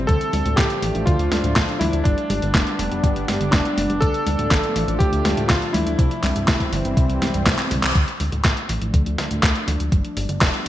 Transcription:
0.07 analog synth bass D2, synth arpeggio sound D3, analog synth pad F3 A3 D4, electric grand piano A4, kick, closed hi-hat
0.21 closed hi-hat
0.33 analog synth bass D2, synth arpeggio sound D4, open hi-hat, high conga
0.45 analog synth bass D2, synth arpeggio sound A2, closed hi-hat
0.56 analog synth bass A1, synth arpeggio sound D3, electric grand piano G4, kick, snare, clap, closed hi-hat
0.70 closed hi-hat
0.82 analog synth bass A1, synth arpeggio sound E3, open hi-hat
0.95 analog synth bass A1, synth arpeggio sound D4, closed hi-hat
1.06 analog synth bass D2, synth arpeggio sound D3, electric grand piano F4, kick, closed hi-hat
1.19 analog synth bass D2, closed hi-hat
1.31 analog synth bass D2, synth arpeggio sound D4, snare, open hi-hat, high conga
1.44 analog synth bass D2, synth arpeggio sound A2, closed hi-hat
1.56 analog synth bass D2, synth arpeggio sound D3, kick, snare, clap, closed hi-hat
1.69 closed hi-hat
1.79 analog synth bass D2, synth arpeggio sound E3, electric grand piano E4, open hi-hat, high conga
1.93 analog synth bass D2, synth arpeggio sound D4, closed hi-hat
2.04 analog synth bass G1, analog synth pad G3 B3, synth arpeggio sound G3, electric grand piano D4, kick, closed hi-hat
2.18 closed hi-hat
2.30 analog synth bass G1, synth arpeggio sound G4, open hi-hat, high conga
2.42 analog synth bass G1, synth arpeggio sound D3, closed hi-hat
2.54 analog synth bass F1, synth arpeggio sound G3, kick, snare, clap, closed hi-hat
2.67 closed hi-hat
2.79 analog synth bass F1, synth arpeggio sound A3, open hi-hat
2.91 analog synth bass F1, synth arpeggio sound G4, closed hi-hat
3.04 analog synth bass G1, synth arpeggio sound G3, kick, closed hi-hat
3.16 analog synth bass G1, closed hi-hat
3.28 analog synth bass G1, synth arpeggio sound G4, snare, open hi-hat, high conga
3.40 analog synth bass G1, synth arpeggio sound D3, closed hi-hat
3.51 analog synth bass F1, synth arpeggio sound G3, electric grand piano D4, kick, snare, clap, closed hi-hat
3.65 closed hi-hat
3.77 analog synth bass F1, synth arpeggio sound A3, open hi-hat, high conga
3.90 analog synth bass F1, synth arpeggio sound G4, closed hi-hat
4.00 analog synth bass D2, synth arpeggio sound D3, analog synth pad F3 A3, electric grand piano A4, kick, closed hi-hat
4.14 closed hi-hat
4.26 analog synth bass D2, synth arpeggio sound D4, open hi-hat, high conga
4.39 analog synth bass D2, synth arpeggio sound A2, closed hi-hat
4.51 analog synth bass A1, synth arpeggio sound D3, kick, snare, clap, closed hi-hat
4.63 closed hi-hat
4.76 analog synth bass A1, synth arpeggio sound E3, open hi-hat
4.88 analog synth bass A1, synth arpeggio sound D4, closed hi-hat
4.99 analog synth bass D2, synth arpeggio sound D3, electric grand piano G4, kick, closed hi-hat
5.12 analog synth bass D2, closed hi-hat
5.25 analog synth bass D2, synth arpeggio sound D4, snare, open hi-hat, high conga
5.37 analog synth bass D2, synth arpeggio sound A2, closed hi-hat
5.48 analog synth bass D2, synth arpeggio sound D3, electric grand piano F4, kick, snare, clap, closed hi-hat
5.62 closed hi-hat
5.73 analog synth bass D2, synth arpeggio sound E3, electric grand piano E4, open hi-hat, high conga
5.86 analog synth bass D2, synth arpeggio sound D4, closed hi-hat
5.99 analog synth bass C2, synth arpeggio sound C3, analog synth pad E3 G3 C4, kick, closed hi-hat
6.11 closed hi-hat
6.23 analog synth bass C2, synth arpeggio sound C4, clap, open hi-hat, high conga
6.35 analog synth bass C2, synth arpeggio sound G2, closed hi-hat, high conga
6.48 analog synth bass G1, synth arpeggio sound C3, kick, snare, clap, closed hi-hat
6.60 kick, closed hi-hat
6.72 analog synth bass G1, synth arpeggio sound D3, open hi-hat
6.85 analog synth bass G1, synth arpeggio sound C4, closed hi-hat
6.97 analog synth bass C2, synth arpeggio sound C3, kick, closed hi-hat
7.09 analog synth bass C2, closed hi-hat
7.22 analog synth bass C2, synth arpeggio sound C4, snare, open hi-hat, high conga
7.34 analog synth bass C2, synth arpeggio sound G2, closed hi-hat
7.46 analog synth bass C2, synth arpeggio sound C3, kick, snare, clap, closed hi-hat
7.59 clap, closed hi-hat
7.71 analog synth bass C2, synth arpeggio sound D3, open hi-hat, high conga
7.83 analog synth bass C2, synth arpeggio sound C4, clap, closed hi-hat
7.95 analog synth bass D2, synth arpeggio sound D3, analog synth pad F3 A3 D4, kick, closed hi-hat
8.08 closed hi-hat
8.20 analog synth bass D2, synth arpeggio sound D4, open hi-hat, high conga
8.32 analog synth bass D2, synth arpeggio sound A2, closed hi-hat, high conga
8.45 analog synth bass A1, synth arpeggio sound D3, kick, snare, clap, closed hi-hat
8.57 closed hi-hat
8.69 analog synth bass A1, synth arpeggio sound E3, open hi-hat
8.82 analog synth bass A1, synth arpeggio sound D4, closed hi-hat
8.94 analog synth bass D2, synth arpeggio sound D3, kick, closed hi-hat
9.06 analog synth bass D2, closed hi-hat
9.18 analog synth bass D2, synth arpeggio sound D4, snare, open hi-hat, high conga
9.31 analog synth bass D2, synth arpeggio sound A2, closed hi-hat
9.43 analog synth bass D2, synth arpeggio sound D3, kick, snare, clap, closed hi-hat
9.55 closed hi-hat
9.68 analog synth bass D2, synth arpeggio sound E3, open hi-hat, high conga
9.80 analog synth bass D2, synth arpeggio sound D4, closed hi-hat
9.92 analog synth bass G1, synth arpeggio sound G3, analog synth pad G3 B3, kick, closed hi-hat
10.05 closed hi-hat
10.17 analog synth bass G1, synth arpeggio sound G4, open hi-hat, high conga
10.29 analog synth bass G1, synth arpeggio sound D3, closed hi-hat, high conga
10.41 analog synth bass F1, synth arpeggio sound G3, kick, snare, clap, closed hi-hat
10.54 closed hi-hat

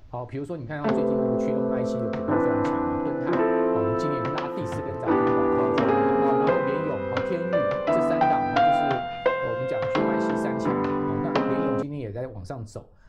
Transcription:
0.84 felt piano A3 C4
0.89 felt piano G4, cajon bass
0.95 felt piano B4
1.26 cajon slap
1.60 cajon slap
1.95 cajon slap
2.13 cajon bass
2.28 felt piano D3 C4 D4, cajon slap
2.33 felt piano E3 B4
2.65 cajon bass
3.00 cajon slap
3.29 felt piano F3 C4
3.33 felt piano E4, cajon bass
3.39 felt piano A4
3.70 cajon slap
4.04 cajon slap
4.25 cajon bass
4.38 cajon slap
4.59 cajon slap
4.72 cajon bass
5.06 felt piano E3 B3 D4, cajon slap
5.11 felt piano G4
5.27 cajon bass
5.44 cajon slap
5.77 felt piano C#3 A#3 C4, cajon slap
5.82 felt piano G4
5.88 felt piano G#4
6.13 cajon slap
6.47 sub bass A1, felt piano G3 C4 B4 C5, cajon bass
7.17 cajon slap
7.38 cajon slap
7.53 sub bass B1, felt piano D5
7.71 cajon bass
7.87 sub bass C2, felt piano D3 E3 B3 E5
8.21 sub bass C2, felt piano G5, cajon bass
8.56 felt piano F5, cajon slap
8.91 sub bass F1, cajon bass
9.26 felt piano C5
9.82 cajon bass
9.95 felt piano E3 G3 A3, cajon slap
10.16 cajon slap
10.30 sub bass F1, cajon bass
10.65 sub bass E1, felt piano D3 G3 B3
10.84 cajon bass
11.01 sub bass G1
11.35 sub bass A#1, felt piano C#3 G#3 C4, cajon slap
11.71 sub bass G1

